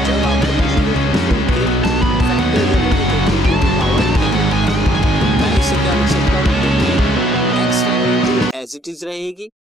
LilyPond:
<<
  \new Staff \with { instrumentName = "Lead electric guitar" } { \time 4/4 \key cis \mixolydian \tempo 4 = 169 dis''8 gis''8 dis''8 eis''8 r2 | r4 a''8 b''8 a''8 fis''8 cis''8 fis''8 | fis''4 r8 a''4 cis'''8 a''8 gis''8 | fis''8 gis''8 gis''2. |
r2 <cis'' a''>8 <cis'' a''>8 <cis'' a''>8 <gis' e''>8 | <b' e''>8 <b' e''>8 dis''2 r4 | }
  \new Staff \with { instrumentName = "Overdriven electric guitar" } { \clef bass \time 4/4 \key cis \mixolydian <cis gis cis'>8 <cis gis cis'>8 <cis gis cis'>8 <cis gis cis'>8 <cis gis cis'>8 <cis gis cis'>8 <cis gis cis'>8 <cis gis cis'>8 | <b, fis b>8 <b, fis b>8 <b, fis b>8 <b, fis b>8 <b, fis b>8 <b, fis b>8 <b, fis b>8 <b, fis b>8 | <fis, cis fis>8 <fis, cis fis>8 <fis, cis fis>8 <fis, cis fis>8 <fis, cis fis>8 <fis, cis fis>8 <fis, cis fis>8 <gis, dis gis>8 | <gis, dis gis>8 <gis, dis gis>8 <gis, dis gis>8 <gis, dis gis>8 <gis, dis gis>8 <gis, dis gis>8 <gis, dis gis>8 <cis gis cis'>8 |
<cis gis cis'>8 <cis gis cis'>8 <cis gis cis'>8 <cis gis cis'>8 <cis gis cis'>8 <cis gis cis'>8 <cis gis cis'>8 <cis gis cis'>8 | <b, fis b>8 <b, fis b>8 <b, fis b>8 <b, fis b>8 <b, fis b>8 <b, fis b>8 <b, fis b>8 <b, fis b>8 | }
  \new Staff \with { instrumentName = "Overdriven electric guitar" } { \clef bass \time 4/4 \key cis \mixolydian <cis gis cis'>8 <cis gis cis'>8 <cis gis cis'>8 <cis gis cis'>8 <cis gis cis'>8 <cis gis cis'>8 <cis gis cis'>8 <cis gis cis'>8 | <b, fis b>8 <b, fis b>8 <b, fis b>8 <b, fis b>8 <b, fis b>8 <b, fis b>8 <b, fis b>8 <b, fis b>8 | <fis, cis fis>8 <fis, cis fis>8 <fis, cis fis>8 <fis, cis fis>8 <fis, cis fis>8 <fis, cis fis>8 <fis, cis fis>8 <gis, dis gis>8 | <gis, dis gis>8 <gis, dis gis>8 <gis, dis gis>8 <gis, dis gis>8 <gis, dis gis>8 <gis, dis gis>8 <gis, dis gis>8 <cis gis cis'>8 |
<cis gis cis'>8 <cis gis cis'>8 <cis gis cis'>8 <cis gis cis'>8 <cis gis cis'>8 <cis gis cis'>8 <cis gis cis'>8 <cis gis cis'>8 | <b, fis b>8 <b, fis b>8 <b, fis b>8 <b, fis b>8 <b, fis b>8 <b, fis b>8 <b, fis b>8 <b, fis b>8 | }
  \new Staff \with { instrumentName = "Overdriven electric guitar" } { \clef bass \time 4/4 \key cis \mixolydian r1 | r1 | <fis, cis fis>8 <fis, cis fis>8 <fis, cis fis>8 <fis, cis fis>8 <fis, cis fis>8 <fis, cis fis>8 <fis, cis fis>8 <gis, dis gis>8 | <gis, dis gis>8 <gis, dis gis>8 <gis, dis gis>8 <gis, dis gis>8 <gis, dis gis>8 <gis, dis gis>8 <gis, dis gis>8 <cis gis cis'>8 |
<cis gis cis'>8 <cis gis cis'>8 <cis gis cis'>8 <cis gis cis'>8 <cis gis cis'>8 <cis gis cis'>8 <cis gis cis'>8 <cis gis cis'>8 | <b, fis b>8 <b, fis b>8 <b, fis b>8 <b, fis b>8 <b, fis b>8 <b, fis b>8 <b, fis b>8 <b, fis b>8 | }
  \new Staff \with { instrumentName = "Picked electric bass" } { \clef bass \time 4/4 \key cis \mixolydian cis,8 cis,8 cis,8 cis,8 cis,8 cis,8 eis,8 cis,8 | b,,8 b,,8 b,,8 gis,,8 b,,8 dis,8 fis,8 eis,,8 | fis,,8 fis,,8 fis,,8 fis,,8 fis,,8 fis,,8 ais,,8 gis,,8 | gis,,8 gis,,8 gis,,8 fis,,8 gis,,8 cis,8 dis,8 cis,8 |
cis,8 cis,8 cis,8 cis,8 cis,8 cis,8 eis,8 cis,8 | r1 | }
  \new DrumStaff \with { instrumentName = "Drums" } \drummode { \time 4/4 cymc8 cymc8 <cymc sn>8 <cymc bd>8 <cymc bd>8 cymc8 <cymc sn>8 <cymc bd>8 | <cymc bd>8 cymc8 <cymc sn>8 <cymc bd>8 <cymc bd>8 cymc8 <cymc sn>8 <cymc bd>8 | <cymc bd>8 cymc8 <cymc sn>8 <cymc bd>8 <cymc bd>8 cymc8 <cymc sn>8 <cymc bd>8 | cymc8 cymc8 <cymc sn>8 <cymc bd>8 <cymc bd>8 cymc8 <cymc sn>8 <cymc bd>8 |
cymc8 cymc8 <cymc sn>8 <cymc bd>8 <cymc bd>8 cymc8 <cymc sn>8 <cymc bd>8 | r4 r4 r4 sn8 sn8 | }
>>